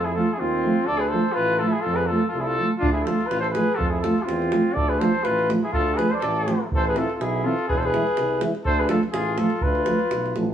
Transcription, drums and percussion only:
2.82 davul low medium
3.07 davul high medium
3.21 davul high soft
3.31 davul high medium
3.44 davul high soft
3.55 davul high medium
3.80 davul low medium
4.04 davul high medium
4.18 davul high soft
4.29 davul high medium
4.42 davul high soft
4.52 davul high medium
4.77 davul low medium
5.01 davul high medium
5.15 davul high soft
5.25 davul high medium
5.39 davul high soft
5.50 davul high medium
5.73 davul low medium
5.88 davul high soft
5.99 davul high medium
6.22 davul high medium
6.37 davul high soft
6.48 davul high medium
6.72 davul low medium
6.85 davul high soft
6.96 davul high medium
7.10 davul high soft
7.21 davul high medium
7.58 davul high soft
7.69 davul low medium
7.83 davul high soft
7.94 davul high medium
8.07 davul high soft
8.17 davul high medium
8.41 davul high medium
8.55 davul high soft
8.65 davul low medium
8.89 davul high medium
9.03 davul high soft
9.14 davul high medium
9.38 davul high medium
9.50 davul high soft
9.61 davul low medium
9.75 davul high soft
9.86 davul high medium
9.99 davul high soft
10.11 davul high medium
10.26 davul high soft
10.36 davul high medium

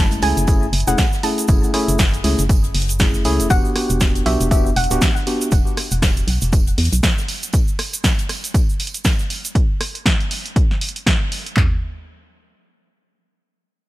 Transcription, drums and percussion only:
0.11 closed hi-hat soft
0.11 cabasa soft
0.22 cross-stick medium
0.22 open hi-hat loud
0.22 tambourine medium
0.37 closed hi-hat medium
0.37 cabasa medium
0.47 kick loud
0.47 closed hi-hat medium
0.47 tambourine medium
0.47 cabasa medium
0.62 cabasa soft
0.73 open hi-hat loud
0.73 tambourine medium
0.80 closed hi-hat medium
0.88 closed hi-hat medium
0.88 cabasa medium
0.98 kick loud
0.98 snare loud
0.98 closed hi-hat medium
0.98 tambourine medium
0.98 cabasa medium
1.13 snare soft
1.13 cabasa soft
1.23 open hi-hat medium
1.23 tambourine medium
1.38 closed hi-hat medium
1.38 cabasa medium
1.48 kick loud
1.48 closed hi-hat medium
1.48 tambourine medium
1.48 cabasa medium
1.63 cabasa soft
1.74 cross-stick medium
1.74 open hi-hat loud
1.74 tambourine medium
1.88 closed hi-hat soft
1.88 cabasa medium
1.99 kick loud
1.99 snare loud
1.99 closed hi-hat medium
1.99 tambourine medium
1.99 cabasa medium
2.14 closed hi-hat soft
2.14 cabasa soft
2.24 open hi-hat loud
2.24 tambourine medium
2.39 closed hi-hat medium
2.39 cabasa medium
2.49 kick loud
2.49 closed hi-hat medium
2.49 tambourine medium
2.49 cabasa medium
2.64 closed hi-hat soft
2.64 cabasa soft
2.74 open hi-hat loud
2.74 open hi-hat medium
2.82 closed hi-hat medium
2.89 closed hi-hat soft
2.89 closed hi-hat medium
2.89 cabasa medium
2.99 kick loud
2.99 snare loud
2.99 closed hi-hat medium
2.99 tambourine medium
2.99 cabasa medium
3.14 snare soft
3.14 cabasa soft
3.24 open hi-hat medium
3.24 tambourine medium
3.40 closed hi-hat medium
3.40 cabasa medium
3.50 kick loud
3.50 closed hi-hat medium
3.50 tambourine medium
3.50 cabasa medium
3.65 cabasa soft
3.76 cross-stick medium
3.76 open hi-hat loud
3.76 tambourine medium
3.90 closed hi-hat soft
3.90 cabasa medium
4.00 kick loud
4.00 snare loud
4.00 closed hi-hat medium
4.00 tambourine medium
4.00 cabasa medium
4.15 closed hi-hat soft
4.15 closed hi-hat medium
4.15 cabasa soft
4.26 cross-stick medium
4.26 open hi-hat medium
4.26 tambourine medium
4.41 closed hi-hat medium
4.41 cabasa medium
4.51 kick loud
4.51 closed hi-hat medium
4.51 tambourine medium
4.51 cabasa medium
4.66 cabasa soft
4.76 open hi-hat loud
4.76 tambourine medium
4.84 closed hi-hat medium
4.91 closed hi-hat medium
4.91 cabasa medium
5.01 kick loud
5.01 snare loud
5.01 closed hi-hat medium
5.01 tambourine medium
5.01 cabasa medium
5.16 snare soft
5.16 cabasa soft
5.27 open hi-hat medium
5.27 tambourine medium
5.41 closed hi-hat soft
5.41 cabasa medium
5.51 kick loud
5.51 closed hi-hat medium
5.51 tambourine medium
5.51 cabasa medium
5.67 cabasa soft
5.77 cross-stick medium
5.77 open hi-hat loud
5.77 tambourine medium
5.91 closed hi-hat medium
5.91 cabasa medium
6.02 kick loud
6.02 snare loud
6.02 closed hi-hat medium
6.02 tambourine medium
6.02 cabasa medium
6.17 closed hi-hat soft
6.17 cabasa soft
6.28 open hi-hat medium
6.28 tambourine medium
6.41 closed hi-hat medium
6.41 cabasa medium
6.53 kick loud
6.53 closed hi-hat medium
6.53 tambourine medium
6.53 cabasa medium
6.67 closed hi-hat soft
6.67 cabasa soft
6.78 open hi-hat medium
6.78 open hi-hat loud
6.85 closed hi-hat medium
6.93 closed hi-hat soft
6.93 closed hi-hat medium
6.93 cabasa medium
7.03 kick loud
7.03 snare loud
7.03 closed hi-hat medium
7.03 tambourine medium
7.03 cabasa medium
7.18 snare soft
7.18 cabasa soft
7.28 open hi-hat medium
7.28 tambourine medium
7.43 closed hi-hat medium
7.43 cabasa medium
7.53 kick loud
7.53 closed hi-hat medium
7.53 tambourine medium
7.53 cabasa medium
7.68 cabasa soft
7.79 cross-stick medium
7.79 open hi-hat loud
7.79 tambourine medium
7.93 closed hi-hat medium
7.93 cabasa medium
8.04 kick loud
8.04 snare loud
8.04 closed hi-hat medium
8.04 tambourine loud
8.04 cabasa medium
8.19 closed hi-hat soft
8.19 closed hi-hat medium
8.19 cabasa soft
8.29 cross-stick medium
8.29 open hi-hat medium
8.29 tambourine medium
8.44 closed hi-hat medium
8.44 cabasa medium
8.54 kick loud
8.54 closed hi-hat medium
8.54 tambourine medium
8.54 cabasa medium
8.69 cabasa soft
8.80 open hi-hat loud
8.80 tambourine medium
8.87 closed hi-hat medium
8.94 closed hi-hat medium
8.94 cabasa medium
9.04 kick loud
9.04 snare loud
9.04 closed hi-hat medium
9.04 tambourine loud
9.04 cabasa medium
9.19 snare soft
9.19 cabasa soft
9.30 open hi-hat medium
9.30 tambourine medium
9.45 closed hi-hat medium
9.45 cabasa medium
9.55 kick loud
9.55 closed hi-hat medium
9.81 cross-stick medium
9.81 open hi-hat loud
9.95 closed hi-hat medium
10.06 kick loud
10.06 snare loud
10.06 closed hi-hat medium
10.20 closed hi-hat soft
10.31 open hi-hat loud
10.46 closed hi-hat medium
10.56 kick loud
10.56 closed hi-hat medium
10.71 snare soft
10.81 open hi-hat loud
10.89 closed hi-hat medium
10.96 closed hi-hat medium
11.06 kick loud
11.06 cross-stick medium
11.06 snare loud
11.06 closed hi-hat medium
11.32 open hi-hat medium
11.46 closed hi-hat medium
11.57 kick loud
11.57 clap medium
11.57 floor tom loud

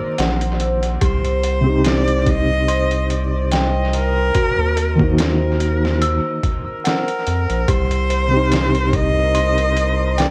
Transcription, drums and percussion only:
0.18 snare loud
0.18 closed hi-hat medium
0.41 closed hi-hat soft
0.60 closed hi-hat medium
0.83 closed hi-hat soft
1.01 kick loud
1.01 closed hi-hat medium
1.25 closed hi-hat soft
1.43 closed hi-hat medium
1.84 snare loud
1.84 closed hi-hat medium
2.08 closed hi-hat soft
2.26 kick medium
2.26 closed hi-hat medium
2.68 closed hi-hat medium
2.91 closed hi-hat soft
3.10 closed hi-hat medium
3.51 snare loud
3.51 closed hi-hat medium
3.93 closed hi-hat medium
4.35 kick loud
4.35 closed hi-hat medium
4.77 closed hi-hat medium
4.99 kick loud
5.18 snare loud
5.18 closed hi-hat medium
5.60 closed hi-hat medium
5.85 snare soft
6.02 closed hi-hat medium
6.43 kick medium
6.43 closed hi-hat medium
6.85 snare loud
6.85 closed hi-hat medium
7.08 closed hi-hat soft
7.27 closed hi-hat medium
7.50 closed hi-hat soft
7.68 kick loud
7.68 closed hi-hat medium
7.91 closed hi-hat soft
8.10 closed hi-hat medium
8.52 snare loud
8.52 closed hi-hat medium
8.75 closed hi-hat soft
8.93 kick loud
8.93 closed hi-hat medium
9.35 closed hi-hat medium
9.58 closed hi-hat soft
9.77 closed hi-hat medium
10.18 snare loud
10.18 closed hi-hat medium

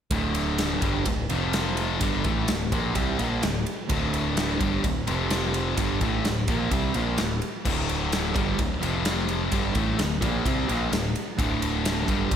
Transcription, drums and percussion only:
0.11 kick medium
0.11 ride medium
0.35 ride medium
0.58 snare loud
0.58 ride medium
0.82 kick loud
0.82 ride medium
1.05 kick loud
1.05 ride loud
1.30 ride medium
1.53 snare loud
1.53 ride medium
1.77 ride medium
2.01 kick loud
2.01 ride loud
2.24 kick loud
2.24 ride medium
2.48 snare loud
2.48 ride medium
2.72 kick loud
2.72 ride medium
2.95 kick loud
2.95 ride medium
3.19 ride medium
3.43 snare loud
3.43 ride medium
3.66 ride medium
3.89 kick medium
3.89 ride medium
4.14 ride medium
4.37 snare loud
4.37 ride medium
4.61 kick loud
4.61 ride medium
4.84 kick medium
4.84 ride medium
5.07 ride medium
5.30 snare loud
5.30 ride medium
5.54 ride medium
5.77 kick loud
5.77 ride loud
6.01 kick loud
6.01 ride medium
6.25 snare loud
6.25 ride medium
6.48 kick loud
6.48 ride medium
6.71 kick loud
6.71 ride medium
6.94 ride medium
7.18 snare loud
7.18 ride medium
7.42 ride medium
7.65 kick loud
7.65 crash loud
7.89 ride medium
8.12 snare loud
8.12 ride medium
8.36 kick loud
8.36 ride medium
8.59 kick medium
8.59 ride medium
8.83 ride medium
9.05 snare loud
9.05 ride loud
9.29 ride medium
9.52 kick loud
9.52 ride medium
9.75 kick loud
9.75 ride medium
9.99 snare loud
9.99 ride loud
10.22 kick loud
10.22 ride medium
10.46 kick loud
10.46 ride medium
10.69 ride medium
10.93 snare loud
10.93 ride medium
11.16 ride medium
11.39 kick medium
11.39 ride medium
11.62 ride medium
11.85 snare loud
11.85 ride loud
12.08 kick loud
12.08 ride medium
12.31 kick medium
12.31 ride medium

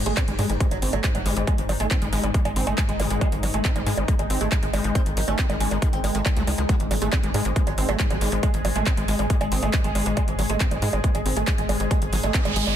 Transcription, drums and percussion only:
0.06 closed hi-hat medium
0.17 kick loud
0.17 clap loud
0.17 closed hi-hat medium
0.17 high bongo medium
0.28 closed hi-hat medium
0.39 open hi-hat loud
0.39 high bongo soft
0.50 closed hi-hat soft
0.60 kick loud
0.60 closed hi-hat medium
0.71 closed hi-hat medium
0.71 high bongo soft
0.82 open hi-hat loud
0.93 closed hi-hat medium
0.93 high bongo medium
1.04 kick loud
1.04 clap loud
1.04 closed hi-hat medium
1.15 closed hi-hat medium
1.15 high bongo soft
1.26 open hi-hat loud
1.37 closed hi-hat medium
1.47 kick loud
1.47 closed hi-hat medium
1.47 high bongo soft
1.58 closed hi-hat medium
1.69 open hi-hat loud
1.69 high bongo medium
1.80 closed hi-hat medium
1.91 kick loud
1.91 clap loud
1.91 closed hi-hat medium
1.91 high bongo soft
2.02 closed hi-hat medium
2.13 open hi-hat loud
2.24 closed hi-hat medium
2.24 high bongo soft
2.34 kick loud
2.34 closed hi-hat medium
2.45 closed hi-hat medium
2.45 high bongo medium
2.56 open hi-hat loud
2.67 closed hi-hat medium
2.67 high bongo soft
2.78 kick loud
2.78 clap loud
2.78 closed hi-hat medium
2.89 closed hi-hat medium
3.00 open hi-hat loud
3.00 high bongo soft
3.10 closed hi-hat medium
3.21 kick loud
3.21 closed hi-hat medium
3.21 high bongo medium
3.32 closed hi-hat medium
3.43 open hi-hat loud
3.43 high bongo soft
3.54 closed hi-hat medium
3.65 kick loud
3.65 clap loud
3.65 closed hi-hat medium
3.76 closed hi-hat medium
3.76 high bongo soft
3.87 open hi-hat loud
3.97 closed hi-hat soft
3.97 high bongo medium
4.08 kick loud
4.08 closed hi-hat medium
4.19 closed hi-hat medium
4.19 high bongo soft
4.30 open hi-hat loud
4.41 closed hi-hat medium
4.52 kick loud
4.52 clap loud
4.52 closed hi-hat medium
4.52 high bongo soft
4.63 closed hi-hat medium
4.74 open hi-hat loud
4.74 high bongo medium
4.84 closed hi-hat medium
4.95 kick loud
4.95 closed hi-hat medium
4.95 high bongo soft
5.06 closed hi-hat medium
5.17 open hi-hat loud
5.28 closed hi-hat soft
5.28 high bongo soft
5.39 kick loud
5.39 clap loud
5.39 closed hi-hat medium
5.50 closed hi-hat medium
5.50 high bongo medium
5.60 open hi-hat loud
5.71 closed hi-hat soft
5.71 high bongo soft
5.82 kick loud
5.82 closed hi-hat medium
5.93 closed hi-hat soft
6.04 open hi-hat loud
6.04 high bongo soft
6.15 closed hi-hat soft
6.26 kick loud
6.26 clap loud
6.26 closed hi-hat medium
6.26 high bongo medium
6.37 closed hi-hat medium
6.47 open hi-hat loud
6.47 high bongo soft
6.58 closed hi-hat soft
6.69 kick loud
6.69 closed hi-hat medium
6.80 closed hi-hat medium
6.91 open hi-hat loud
6.91 high bongo soft
7.02 closed hi-hat soft
7.13 kick loud
7.13 clap loud
7.13 closed hi-hat medium
7.13 high bongo medium
7.23 closed hi-hat medium
7.34 open hi-hat loud
7.34 high bongo soft
7.45 closed hi-hat soft
7.56 kick loud
7.56 closed hi-hat medium
7.67 closed hi-hat medium
7.67 high bongo soft
7.78 open hi-hat loud
7.89 closed hi-hat soft
7.89 high bongo medium
8.00 kick loud
8.00 clap loud
8.00 closed hi-hat medium
8.10 closed hi-hat medium
8.10 high bongo soft
8.21 open hi-hat loud
8.32 closed hi-hat soft
8.43 kick loud
8.43 closed hi-hat medium
8.43 high bongo soft
8.54 closed hi-hat medium
8.65 open hi-hat loud
8.65 high bongo medium
8.76 closed hi-hat medium
8.86 kick loud
8.86 clap loud
8.86 closed hi-hat medium
8.86 high bongo soft
8.97 closed hi-hat medium
9.08 open hi-hat loud
9.19 closed hi-hat soft
9.19 high bongo soft
9.30 kick loud
9.30 closed hi-hat medium
9.41 closed hi-hat medium
9.41 high bongo medium
9.52 open hi-hat loud
9.63 closed hi-hat medium
9.63 high bongo soft
9.73 kick loud
9.73 clap loud
9.73 closed hi-hat medium
9.84 closed hi-hat medium
9.95 open hi-hat loud
9.95 high bongo soft
10.06 closed hi-hat medium
10.17 kick loud
10.17 closed hi-hat medium
10.17 high bongo medium
10.28 closed hi-hat medium
10.39 open hi-hat loud
10.39 high bongo soft
10.50 closed hi-hat medium
10.60 kick loud
10.60 clap loud
10.60 closed hi-hat medium
10.71 closed hi-hat medium
10.71 high bongo soft
10.82 open hi-hat loud
10.93 closed hi-hat medium
10.93 high bongo medium
11.04 kick loud
11.04 closed hi-hat medium
11.15 closed hi-hat medium
11.15 high bongo soft
11.26 open hi-hat loud
11.37 closed hi-hat medium
11.47 kick loud
11.47 clap loud
11.47 closed hi-hat medium
11.47 high bongo soft
11.58 closed hi-hat medium
11.69 open hi-hat loud
11.69 high bongo medium
11.80 closed hi-hat medium
11.91 kick loud
11.91 closed hi-hat medium
11.91 high bongo soft
12.02 closed hi-hat medium
12.13 open hi-hat loud
12.23 closed hi-hat medium
12.23 high bongo soft
12.34 kick loud
12.34 clap loud
12.34 closed hi-hat medium
12.45 closed hi-hat medium
12.45 high bongo medium
12.56 open hi-hat loud
12.67 open hi-hat medium
12.67 high bongo soft

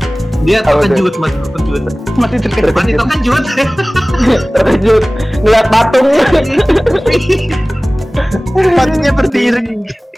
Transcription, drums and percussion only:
0.02 kick loud
0.02 cross-stick medium
0.02 clap loud
0.02 high agogo medium
0.02 shaker medium
0.19 shaker medium
0.33 kick loud
0.33 shaker medium
0.51 shaker medium
0.64 cross-stick medium
0.64 high agogo medium
0.64 shaker medium
0.82 shaker loud
0.96 low woodblock medium
0.96 shaker medium
1.13 high agogo medium
1.13 shaker medium
1.27 kick loud
1.27 cross-stick loud
1.27 clap loud
1.27 shaker medium
1.44 shaker loud
1.58 kick loud
1.58 high agogo medium
1.58 shaker medium
1.75 shaker medium
1.90 shaker soft
2.07 cross-stick loud
2.07 high agogo medium
2.07 shaker medium
2.21 shaker medium
2.38 shaker medium
2.52 kick loud
2.52 cross-stick loud
2.52 clap loud
2.52 high agogo medium
2.52 shaker medium
2.69 cross-stick loud
2.69 shaker medium
2.83 kick loud
2.83 shaker medium
3.01 shaker medium
3.14 kick medium
3.14 high agogo medium
3.14 shaker soft
3.31 cross-stick loud
3.31 mid tom loud
3.31 shaker loud
3.46 high tom medium
3.46 low woodblock medium
3.46 shaker medium
3.63 mid tom medium
3.63 high agogo medium
3.63 shaker medium
3.77 mid tom medium
3.77 shaker medium
3.95 floor tom loud
3.95 shaker loud
4.09 kick loud
4.09 high agogo medium
4.09 shaker medium
4.26 shaker medium
4.40 shaker soft
4.57 cross-stick loud
4.57 high agogo medium
4.57 shaker medium
4.71 shaker medium
4.88 shaker medium
5.02 kick loud
5.02 cross-stick medium
5.02 clap medium
5.02 high agogo medium
5.02 shaker medium
5.20 shaker medium
5.34 kick loud
5.34 shaker medium
5.51 shaker medium
5.64 cross-stick medium
5.64 high agogo medium
5.64 shaker medium
5.82 shaker loud
5.97 low woodblock medium
5.97 shaker medium
6.13 high agogo medium
6.13 shaker medium
6.27 kick loud
6.27 cross-stick loud
6.27 clap medium
6.27 shaker medium
6.45 shaker loud
6.58 kick loud
6.58 high agogo medium
6.58 shaker medium
6.75 shaker medium
6.90 shaker soft
7.07 cross-stick loud
7.07 high agogo medium
7.07 shaker medium
7.21 shaker medium
7.38 shaker medium
7.52 kick loud
7.52 clap loud
7.52 high agogo medium
7.52 shaker medium
7.69 cross-stick loud
7.69 shaker medium
7.83 kick loud
7.83 shaker medium
8.01 shaker medium
8.14 kick medium
8.14 high agogo medium
8.14 shaker medium
8.32 shaker loud
8.47 low woodblock medium
8.47 shaker medium
8.63 high agogo medium
8.63 shaker medium
8.77 kick loud
8.77 cross-stick loud
8.77 clap loud
8.77 shaker medium
8.94 shaker loud
9.08 kick loud
9.08 high agogo medium
9.08 shaker medium
9.25 shaker medium

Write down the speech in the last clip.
Dia terkejut, mati terkejut. Mati terkejut. Mati terkejut. Terkejut ngeliat patung. matinya berdiri